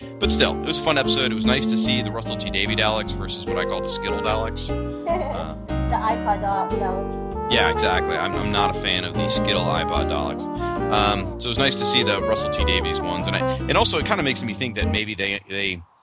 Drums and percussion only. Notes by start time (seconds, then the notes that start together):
0.03 shaker
0.22 shaker
0.43 shaker
0.63 shaker
0.84 shaker
1.04 shaker
1.25 shaker
1.45 shaker
1.65 shaker
1.85 shaker
2.05 shaker
2.25 shaker
2.46 shaker
2.65 shaker
2.85 shaker
3.06 shaker
3.25 shaker
3.46 shaker
3.67 shaker
3.87 shaker
4.07 shaker
4.27 shaker
4.48 shaker
4.68 shaker
4.88 shaker
5.08 shaker
5.28 shaker
5.49 shaker
5.70 shaker
5.89 shaker
6.10 shaker
6.29 shaker
6.49 shaker
6.69 shaker
6.90 shaker
7.11 shaker
7.31 shaker
7.52 shaker
7.72 shaker
7.92 shaker
8.13 shaker
8.33 shaker
8.53 shaker
8.74 shaker
8.94 shaker
9.14 shaker
9.34 shaker
9.55 shaker
9.75 shaker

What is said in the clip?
But still, it was a fun episode. It was nice to see the Russell T Davies Daleks versus what I call the Skittle Daleks. Uh, the iPod Daleks. yeah, exactly. I'm I'm not a fan of the Skittle iPod Daleks. Um, so it was nice to see the Russell T Davies ones, and I, and also it kind of makes me think that maybe they they